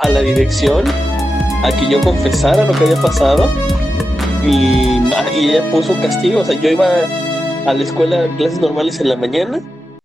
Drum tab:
HH |x-----x-----x---x-----x-----x---|x-----x-----x---x-----xxxxx-x---|x-----x-----x---x-----x-----x---|--------------------------------|
CP |----------------x---------------|--------------------x-----------|----------------x---------------|--------------------------------|
SD |------------r-------------------|------------r---------------r---|------------r-------------------|--------------------------------|
BD |o-----o-----o-------------o-----|------o-----o-------------o-----|o-----o-----o-------------o-----|--------------------------------|

HH |--------------------------------|--------------------------------|
CP |--------------------------------|--------------------------------|
SD |--------------------------------|--------------------------------|
BD |--------------------------------|--------------------------------|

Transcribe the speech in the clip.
a la dirección a que yo confesara lo que había pasado y, ma- y ella puso un castigo. O sea, yo iba a la escuela de clases normales en la mañana